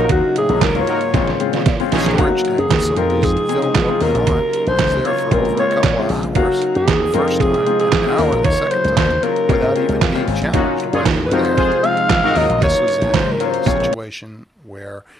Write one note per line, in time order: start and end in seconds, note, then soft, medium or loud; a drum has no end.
0.00 2.16 C#3 medium
0.00 0.36 F#3 medium
0.00 1.13 F#3 medium
0.00 0.36 A#3 medium
0.00 2.16 A#3 medium
0.00 0.36 C#4 medium
0.00 1.12 D#4 medium
0.00 0.36 F4 medium
0.00 0.11 A#4 medium
0.09 0.20 D#2 loud
0.09 0.35 F#4 loud
0.09 kick loud
0.09 closed hi-hat medium
0.36 0.65 G#4 medium
0.36 closed hi-hat medium
0.49 0.58 A#1 medium
0.49 0.64 F#3 medium
0.49 0.64 A#3 medium
0.49 0.64 C#4 medium
0.49 0.64 D#4 medium
0.49 closed hi-hat soft
0.61 0.81 C#2 medium
0.61 0.82 A#4 medium
0.61 kick loud
0.61 snare loud
0.61 clap loud
0.61 closed hi-hat medium
0.75 1.13 F#3 medium
0.75 1.13 A#3 medium
0.75 1.12 C#4 medium
0.75 1.13 F4 medium
0.75 closed hi-hat soft
0.81 1.32 C#5 medium
0.87 1.00 D#4 medium
0.87 1.00 F#4 medium
0.87 1.00 A#4 loud
0.87 closed hi-hat medium
1.01 closed hi-hat soft
1.14 1.33 A#1 loud
1.14 1.35 G#3 medium
1.14 2.18 G#3 medium
1.14 1.35 C4 medium
1.14 1.35 C#4 medium
1.14 2.17 F4 medium
1.14 1.35 F4 medium
1.14 kick loud
1.14 snare medium
1.14 closed hi-hat medium
1.27 snare medium
1.40 1.63 G#3 medium
1.40 1.63 C4 medium
1.40 1.63 C#4 medium
1.40 1.63 F4 medium
1.40 closed hi-hat medium
1.53 snare medium
1.53 closed hi-hat soft
1.66 1.76 A#2 loud
1.66 kick loud
1.66 snare medium
1.66 closed hi-hat loud
1.80 2.03 G#3 medium
1.80 2.03 C4 medium
1.80 2.03 C#4 medium
1.80 2.03 F4 medium
1.80 closed hi-hat soft
1.92 2.02 A#1 medium
1.92 2.26 C#4 loud
1.92 2.26 D#4 loud
1.92 2.26 G#4 loud
1.92 snare loud
1.92 open hi-hat medium
2.06 2.15 A#1 medium
2.06 snare medium
2.06 closed hi-hat medium
2.18 2.29 D#2 loud
2.18 2.96 C#3 medium
2.18 2.64 F#3 medium
2.18 2.96 F#3 medium
2.18 2.96 A#3 medium
2.18 2.65 A#3 medium
2.18 2.65 C#4 medium
2.18 5.29 D#4 medium
2.18 2.61 F#4 medium
2.18 2.65 F5 medium
2.18 kick loud
2.18 closed hi-hat medium
2.45 closed hi-hat medium
2.58 2.67 F#2 medium
2.58 2.99 G#4 medium
2.58 closed hi-hat soft
2.71 2.90 D#2 medium
2.71 kick loud
2.71 snare loud
2.71 clap loud
2.71 closed hi-hat medium
2.97 3.35 F2 loud
2.97 4.00 C3 medium
2.97 4.00 F3 medium
2.97 4.00 G#3 medium
2.97 3.39 G#3 medium
2.97 3.39 C4 medium
2.97 3.39 D#4 medium
2.97 3.39 F4 medium
2.97 3.25 A#4 medium
2.97 closed hi-hat medium
3.10 closed hi-hat soft
3.23 3.63 G#4 medium
3.23 kick loud
3.23 closed hi-hat medium
3.37 closed hi-hat soft
3.48 3.72 G#3 medium
3.48 3.72 C4 medium
3.48 3.72 D#4 medium
3.48 3.72 G#4 medium
3.48 closed hi-hat medium
3.62 4.04 G#4 medium
3.62 closed hi-hat soft
3.75 3.85 F3 loud
3.75 kick loud
3.75 snare loud
3.75 clap loud
3.75 closed hi-hat loud
3.88 4.01 G#3 medium
3.88 4.01 C4 medium
3.88 4.01 D#4 medium
3.88 4.00 F4 medium
4.01 4.11 D#2 medium
4.01 5.30 C#3 medium
4.01 4.85 F#3 medium
4.01 5.30 F#3 medium
4.01 4.85 A#3 medium
4.01 7.11 A#3 medium
4.01 4.85 C#4 medium
4.01 4.85 F4 medium
4.01 4.70 A#4 loud
4.01 open hi-hat medium
4.15 4.24 A#1 medium
4.15 closed hi-hat medium
4.27 4.37 D#2 loud
4.27 kick loud
4.27 closed hi-hat medium
4.53 closed hi-hat medium
4.67 4.76 A#1 medium
4.67 5.06 C5 loud
4.67 closed hi-hat soft
4.79 4.98 C#2 loud
4.79 kick loud
4.79 snare loud
4.79 clap loud
4.79 closed hi-hat medium
5.05 5.31 F#3 medium
5.05 5.31 A#3 medium
5.05 5.30 C#4 medium
5.05 5.30 F4 medium
5.05 5.35 C#5 loud
5.05 closed hi-hat medium
5.19 closed hi-hat soft
5.31 5.51 A#1 loud
5.31 7.12 C#3 medium
5.31 5.52 G#3 medium
5.31 6.35 G#3 medium
5.31 5.52 C4 medium
5.31 5.53 C#4 medium
5.31 6.35 F4 medium
5.31 5.53 F4 medium
5.31 5.58 A#4 loud
5.31 kick medium
5.31 closed hi-hat medium
5.45 closed hi-hat soft
5.57 5.81 G#3 medium
5.57 5.81 C4 medium
5.57 5.81 C#4 medium
5.57 5.81 F4 medium
5.57 6.07 C#5 medium
5.57 closed hi-hat medium
5.71 closed hi-hat soft
5.83 5.94 A#2 loud
5.83 kick loud
5.83 snare loud
5.83 clap loud
5.83 closed hi-hat loud
5.97 6.20 G#3 medium
5.97 6.20 C4 medium
5.97 6.20 C#4 medium
5.97 6.20 F4 medium
6.09 6.20 A#1 medium
6.09 open hi-hat medium
6.23 6.33 A#1 medium
6.23 closed hi-hat medium
6.35 6.46 D#2 loud
6.35 6.82 F#3 medium
6.35 7.13 F#3 medium
6.35 6.82 A#3 medium
6.35 6.82 C#4 medium
6.35 9.46 D#4 medium
6.35 6.78 F#4 medium
6.35 6.82 F5 medium
6.35 kick loud
6.35 closed hi-hat medium
6.62 closed hi-hat medium
6.75 6.88 F#2 medium
6.75 7.16 G#4 loud
6.75 closed hi-hat soft
6.88 7.07 D#2 medium
6.88 kick loud
6.88 snare loud
6.88 clap loud
6.88 closed hi-hat medium
7.13 7.53 F2 medium
7.13 8.17 C3 medium
7.13 8.17 F3 medium
7.13 8.17 G#3 medium
7.13 7.56 G#3 medium
7.13 7.56 C4 medium
7.13 7.57 D#4 medium
7.13 7.57 F4 medium
7.13 7.42 A#4 medium
7.13 closed hi-hat medium
7.28 closed hi-hat soft
7.40 7.80 G#4 medium
7.40 kick loud
7.40 closed hi-hat medium
7.54 closed hi-hat soft
7.66 7.89 G#3 medium
7.66 7.89 C4 medium
7.66 7.89 D#4 medium
7.66 7.89 F4 medium
7.66 closed hi-hat medium
7.80 8.20 G#4 loud
7.80 closed hi-hat soft
7.92 8.03 F3 loud
7.92 kick loud
7.92 snare loud
7.92 clap loud
7.92 closed hi-hat medium
8.06 8.18 G#3 medium
8.06 8.18 C4 medium
8.06 8.18 D#4 medium
8.06 8.17 F4 medium
8.18 8.29 D#2 medium
8.18 11.29 C#3 medium
8.18 9.02 F#3 medium
8.18 9.48 F#3 medium
8.18 9.02 A#3 medium
8.18 9.48 A#3 medium
8.18 9.02 C#4 medium
8.18 9.02 F4 medium
8.18 8.46 A#4 loud
8.18 open hi-hat medium
8.32 8.41 A#1 medium
8.32 closed hi-hat medium
8.44 8.55 D#2 medium
8.44 8.72 C#5 loud
8.44 kick loud
8.44 closed hi-hat medium
8.58 closed hi-hat soft
8.71 8.97 C5 loud
8.71 closed hi-hat medium
8.84 8.94 C#2 medium
8.84 closed hi-hat soft
8.97 9.16 D#2 medium
8.97 9.25 C5 medium
8.97 kick loud
8.97 snare loud
8.97 clap medium
8.97 closed hi-hat medium
9.10 closed hi-hat soft
9.22 9.49 F#3 medium
9.22 9.49 A#3 medium
9.22 9.47 C#4 medium
9.22 9.48 F4 medium
9.22 10.27 A#4 medium
9.22 closed hi-hat medium
9.36 closed hi-hat medium
9.48 9.59 A#2 loud
9.48 9.70 G#3 medium
9.48 10.52 G#3 medium
9.48 11.30 A#3 medium
9.48 9.70 C4 medium
9.48 9.70 C#4 medium
9.48 9.70 F4 medium
9.48 10.52 F4 medium
9.48 kick loud
9.48 closed hi-hat medium
9.63 9.72 G#2 medium
9.75 9.98 G#3 medium
9.75 9.98 C4 medium
9.75 9.98 C#4 medium
9.75 9.98 F4 medium
9.75 closed hi-hat medium
9.89 9.98 C#2 medium
9.89 closed hi-hat soft
10.01 10.12 F2 loud
10.01 10.25 F5 medium
10.01 kick loud
10.01 snare loud
10.01 clap loud
10.01 closed hi-hat loud
10.15 10.37 G#3 medium
10.15 10.38 C4 medium
10.15 10.38 C#4 medium
10.15 10.38 F4 medium
10.15 closed hi-hat soft
10.27 10.38 G#1 medium
10.27 10.52 G#5 medium
10.27 open hi-hat medium
10.41 10.50 A#1 medium
10.41 closed hi-hat medium
10.53 10.64 D#2 loud
10.53 10.99 F#3 medium
10.53 11.31 F#3 medium
10.53 10.99 A#3 medium
10.53 11.00 C#4 medium
10.53 10.74 C#4 loud
10.53 13.63 D#4 loud
10.53 10.74 D#4 loud
10.53 11.00 F4 medium
10.53 10.74 F#4 loud
10.53 kick loud
10.53 closed hi-hat medium
10.80 closed hi-hat medium
10.93 11.02 F#2 medium
10.93 11.03 C#4 medium
10.93 11.03 F4 loud
10.93 11.03 G#4 loud
10.93 closed hi-hat soft
11.05 11.25 D#2 medium
11.05 kick loud
11.05 snare loud
11.05 clap loud
11.05 closed hi-hat medium
11.26 11.35 B4 medium
11.31 11.70 F2 loud
11.31 12.35 C3 medium
11.31 12.35 F3 medium
11.31 12.35 G#3 medium
11.31 11.74 G#3 medium
11.31 11.74 C4 medium
11.31 11.42 D#4 medium
11.31 11.74 D#4 medium
11.31 11.74 F4 medium
11.31 11.42 F#4 medium
11.31 11.42 A#4 medium
11.31 11.87 C5 loud
11.31 closed hi-hat medium
11.45 closed hi-hat soft
11.57 11.78 F4 loud
11.57 11.78 G#4 loud
11.57 11.78 C5 loud
11.57 kick loud
11.57 closed hi-hat medium
11.72 closed hi-hat soft
11.83 12.07 G#3 medium
11.83 12.07 C4 medium
11.83 12.07 D#4 medium
11.83 12.07 F4 medium
11.83 12.39 F5 loud
11.83 closed hi-hat medium
11.97 closed hi-hat soft
12.10 12.20 F3 loud
12.10 kick loud
12.10 snare loud
12.10 clap loud
12.10 closed hi-hat loud
12.23 12.36 G#3 medium
12.23 12.36 C4 medium
12.23 12.44 D#4 loud
12.23 12.36 D#4 medium
12.23 12.35 F4 medium
12.23 12.44 F#4 medium
12.23 12.44 A#4 loud
12.35 12.46 D#2 loud
12.35 13.94 C#3 medium
12.35 13.64 F#3 medium
12.35 13.19 F#3 medium
12.35 13.94 A#3 medium
12.35 13.19 A#3 medium
12.35 13.20 C#4 medium
12.35 13.20 F4 medium
12.35 12.63 D#5 loud
12.35 open hi-hat medium
12.50 12.59 A#1 loud
12.50 closed hi-hat medium
12.62 12.72 D#2 loud
12.62 13.16 C#5 loud
12.62 kick loud
12.62 closed hi-hat medium
12.88 closed hi-hat medium
13.02 13.11 A#1 medium
13.02 closed hi-hat soft
13.14 13.33 C#2 medium
13.14 13.34 C5 medium
13.14 kick loud
13.14 snare loud
13.14 clap loud
13.14 closed hi-hat medium
13.32 13.47 A#4 medium
13.40 13.66 F#3 medium
13.40 13.66 A#3 medium
13.40 13.65 C#4 medium
13.40 13.65 F4 medium
13.40 closed hi-hat medium
13.46 13.52 C#5 medium
13.50 13.69 C5 medium
13.50 closed hi-hat soft
13.66 13.86 A#1 loud
13.66 13.87 G#3 medium
13.66 13.94 G#3 medium
13.66 13.88 C4 medium
13.66 13.88 C#4 medium
13.66 13.94 F4 medium
13.66 13.88 F4 medium
13.66 13.94 C#5 medium
13.66 kick loud
13.66 closed hi-hat medium
13.80 closed hi-hat soft